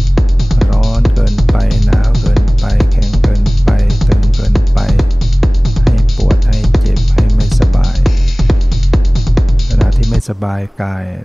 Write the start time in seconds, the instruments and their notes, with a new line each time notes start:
0.07 sub bass F1, closed hi-hat
0.18 kick, closed hi-hat
0.29 sub bass F1, closed hi-hat
0.39 mid tom, open hi-hat
0.51 sub bass F1, closed hi-hat, mid tom
0.61 kick, closed hi-hat
0.73 sub bass F1, closed hi-hat, mid tom
0.83 open hi-hat
0.95 sub bass F1, closed hi-hat
1.05 kick, closed hi-hat
1.16 sub bass F1, closed hi-hat
1.27 open hi-hat
1.38 sub bass F1, closed hi-hat, mid tom
1.49 kick, closed hi-hat
1.60 closed hi-hat
1.71 sub bass F1, mid tom, open hi-hat
1.82 sub bass F1, closed hi-hat
1.93 kick, closed hi-hat
2.04 sub bass F1, closed hi-hat
2.15 mid tom, open hi-hat
2.26 sub bass F1, closed hi-hat, mid tom
2.37 kick, closed hi-hat
2.48 sub bass F1, closed hi-hat, mid tom
2.58 open hi-hat
2.70 sub bass F1, closed hi-hat
2.80 kick, closed hi-hat
2.92 sub bass F1, closed hi-hat
3.02 open hi-hat
3.14 sub bass F1, closed hi-hat, mid tom
3.24 kick, closed hi-hat
3.35 closed hi-hat
3.46 sub bass F1, mid tom, open hi-hat
3.57 sub bass F1, closed hi-hat
3.68 kick, closed hi-hat
3.79 sub bass F1, closed hi-hat
3.90 mid tom, open hi-hat
4.01 sub bass F1, closed hi-hat, mid tom
4.12 kick, closed hi-hat
4.23 sub bass F1, closed hi-hat, mid tom
4.34 open hi-hat
4.45 sub bass F1, closed hi-hat
4.56 kick, closed hi-hat
4.67 sub bass F1, closed hi-hat
4.77 open hi-hat
4.89 sub bass F1, closed hi-hat, mid tom
4.99 kick, closed hi-hat
5.11 closed hi-hat
5.21 sub bass F1, mid tom, open hi-hat
5.32 sub bass F1, closed hi-hat
5.43 kick, closed hi-hat
5.54 sub bass F1, closed hi-hat
5.65 mid tom, open hi-hat
5.76 sub bass F1, closed hi-hat, mid tom
5.87 kick, closed hi-hat
5.98 sub bass F1, closed hi-hat, mid tom
6.09 open hi-hat
6.20 sub bass F1, closed hi-hat
6.31 kick, closed hi-hat
6.42 sub bass F1, closed hi-hat
6.53 open hi-hat
6.64 sub bass F1, closed hi-hat, mid tom
6.75 kick, closed hi-hat
6.86 closed hi-hat
6.96 sub bass F1, mid tom, open hi-hat
7.08 sub bass F1, closed hi-hat
7.18 kick, closed hi-hat
7.30 sub bass F1, closed hi-hat
7.40 mid tom, open hi-hat
7.51 sub bass F1, closed hi-hat, mid tom
7.62 kick, closed hi-hat
7.73 sub bass F1, closed hi-hat, mid tom
7.84 open hi-hat
7.95 sub bass F1, closed hi-hat
8.06 kick, closed hi-hat, crash
8.17 sub bass F1, closed hi-hat
8.28 open hi-hat
8.39 sub bass F1, closed hi-hat, mid tom
8.50 kick, closed hi-hat
8.61 closed hi-hat
8.72 sub bass F1, mid tom, open hi-hat
8.83 sub bass F1, closed hi-hat
8.94 kick, closed hi-hat
9.05 sub bass F1, closed hi-hat
9.15 mid tom, open hi-hat
9.27 sub bass F1, closed hi-hat, mid tom
9.37 kick, closed hi-hat
9.49 sub bass F1, closed hi-hat, mid tom
9.59 open hi-hat
9.71 sub bass F1, closed hi-hat
9.81 kick, closed hi-hat
9.92 sub bass F1, closed hi-hat
10.03 open hi-hat
10.14 sub bass F1, closed hi-hat, mid tom